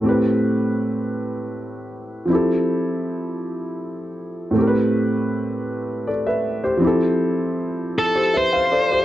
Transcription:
<<
  \new Staff \with { instrumentName = "Lead electric guitar" } { \time 6/8 \key a \minor \tempo 4. = 53 r2. | r2. | r2. | r4. a'8 c''4 | }
  \new Staff \with { instrumentName = "Grand piano" } { \time 6/8 \key a \minor << { r2. | r2. | r2 <a' d''>16 <b' e''>8 <g' c''>16~ | <g' c''>16 r4. <g' c''>16 <b' e''>16 <c'' f''>16 <a' d''>16 <g' c''>16 | } \\ { <a, a c' g' b'>2. | <f c' e' g' a'>2. | <a, a c' g' bes' b'>2. | <f c' e' g' a'>2. | } >> }
>>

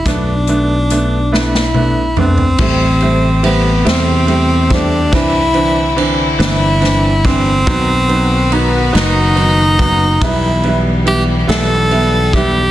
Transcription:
<<
  \new Staff \with { instrumentName = "Tenor saxophone" } { \time 6/8 \key b \phrygian \tempo 4. = 47 d'4. e'4 c'8~ | c'4 b8 c'4 d'8 | e'4 r8 e'4 c'8~ | c'4 b8 dis'4. |
e'8 r8 g'8 a'4 g'8 | }
  \new Staff \with { instrumentName = "Upright piano" } { \time 6/8 \key b \phrygian <a b d'>8 <a b d'>8 <a b d'>8 <a b d'>8 <a b d'>8 <a b d'>8 | <g a c'>8 <g a c'>8 <g a c'>8 <g a c'>8 <g a c'>8 <g a c'>8 | <e c' d'>8 <e c' d'>8 <e c' d'>8 <e c' d'>8 <e c' d'>8 <e c' d'>8 | <fis b dis'>8 <fis b dis'>8 <fis b dis'>8 <fis b dis'>8 <fis b dis'>8 <fis b dis'>8 |
<g b e'>8 <g b e'>8 <g b e'>8 <g b e'>8 <g b e'>8 <g b e'>8 | }
  \new Staff \with { instrumentName = "String section" } { \time 6/8 \key b \phrygian r2. | <c a g'>2. | <d c' e'>2. | <dis fis' b'>2. |
<e g b>2. | }
  \new Staff \with { instrumentName = "Fretless electric bass" } { \clef bass \time 6/8 \key b \phrygian b,,2. | a,,4. e,4. | c,4. g,,4. | b,,4. fis,,4. |
b,,4. b,,4. | }
  \new DrumStaff \with { instrumentName = "Drums" } \drummode { \time 6/8 <hh bd>8 hh8 hh8 sn16 sn16 tommh8 toml16 tomfh16 | <cymc bd>8 cymr8 cymr8 <cymr sn>8 cymr8 <bd cymr>8 | <bd cymr>8 cymr8 cymr8 <cymr sn>8 <cymr sn>8 <bd cymr>8 | <bd cymr>8 cymr8 cymr8 <cymr sn>8 cymr8 <bd cymr>8 |
<bd cymr>8 cymr8 cymr8 <cymr sn>8 cymr8 <bd cymr>8 | }
>>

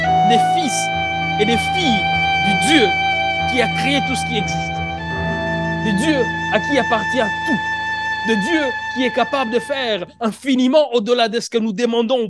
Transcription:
<<
  \new Staff \with { instrumentName = "Violin" } { \time 4/4 \key e \minor \tempo 4 = 43 fis''8 g''2.~ g''8 | a''1 | }
  \new Staff \with { instrumentName = "Harp" } { \clef bass \time 4/4 \key e \minor <a,, e'>16 d'16 e'16 e,16 d'16 e,16 d,16 e,16 a,,16 d'16 e'16 e,16 d'16 e,16 d,16 e,16 | <a,, e, e a b e'>1 | }
>>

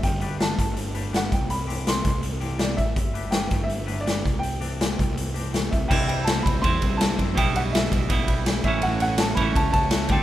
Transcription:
<<
  \new Staff \with { instrumentName = "Upright piano" } { \time 4/4 \key c \lydian \tempo 4 = 164 g''4 a''8 a''8 r4 fis''8 g''8 | b''4 c'''8 c'''8 r4 d''8 e''8~ | e''4 g''4 e''4 d''4 | g''2.~ g''8 e''8 |
g''8 g''8 a''8 b''8 c'''4 a''4 | g''8 fis''8 e''2 r8 e''8 | fis''8 fis''8 a''8 b''8 a''8 a''4 g''8 | }
  \new Staff \with { instrumentName = "Tonewheel organ" } { \time 4/4 \key c \lydian << { r1 | r1 | r1 | r1 |
e''1~ | e''2.~ e''8 fis''8~ | fis''2.~ fis''8 g''8 | } \\ { r1 | r1 | r1 | r1 |
<d' c''>1 | <d' g'>2.~ <d' g'>8 <cis' a'>8~ | <cis' a'>2.~ <cis' a'>8 <d' c''>8 | } >> }
  \new Staff \with { instrumentName = "Clean electric guitar" } { \time 4/4 \key c \lydian r8 <a d' g' b'>8 <a d' g' b'>8 r4 <a d' g' b'>8 <a d' g' b'>8 r8 | r8 <e c' d' g'>8 <e c' d' g'>8 r4 <e c' d' g'>8 <e c' d' g'>8 r8 | r8 <a d' g' b'>8 <a d' g' b'>8 r4 <a d' g' b'>8 <a d' g' b'>8 r8 | r8 <e c' d' g'>8 <e c' d' g'>8 r4 <e c' d' g'>8 <e c' d' g'>8 r8 |
<c e g d' e'>2.~ <c e g d' e'>8 <c e g d' e'>8 | <b, e g d' e'>2.~ <b, e g d' e'>8 <a, fis cis' e'>8~ | <a, fis cis' e'>2. <a, fis cis' e'>8 <d g c' g' a'>8 | }
  \new Staff \with { instrumentName = "Overdriven electric guitar" } { \time 4/4 \key c \lydian r1 | r1 | r1 | r1 |
<c g c' e'>2 <c g c' e'>2 | <b, g b e'>2 <b, g b e'>4. <a, e a cis' e'>8~ | <a, e a cis' e'>4. <a, e a cis' e'>2 <d a c'>8 | }
  \new Staff \with { instrumentName = "Fingered electric bass" } { \clef bass \time 4/4 \key c \lydian g,,4. g,,2 c,8~ | c,4. c,2 a,,8 | g,,4. g,,2 c,8~ | c,4. c,2 c,8 |
c,4. c,8 e,8 c,4 fis,8 | b,,4. b,,8 b,,8 b,,4 a,,8 | a,,4. a,,8 cis,8 cis,4 d,8 | }
  \new DrumStaff \with { instrumentName = "Drums" } \drummode { \time 4/4 <hh bd>8 hh8 <hh sn>8 <hh bd>8 hh8 hh8 <hh sn>8 <hh bd>8 | hh8 hh8 <hh sn>8 <hh bd>8 hh8 hh8 <hh sn>8 <hh bd>8 | <hh bd>8 hh8 <hh sn>8 <hh bd>8 hh8 hh8 <hh sn>8 <hh bd>8 | hh8 hh8 <hh sn>8 <hh bd>8 hh8 hh8 <hh sn>8 <hh bd>8 |
<cymc bd>8 cymr8 <cymr sn>8 <bd cymr>8 <bd cymr>8 <bd cymr>8 <cymr sn>8 <bd cymr>8 | <bd cymr>8 cymr8 <cymr sn>8 <bd cymr>8 <bd cymr>8 <bd cymr>8 <cymr sn>8 <bd cymr>8 | cymr8 cymr8 <cymr sn>8 <bd cymr>8 <bd cymr>8 <bd cymr>8 <cymr sn>8 <bd cymr>8 | }
>>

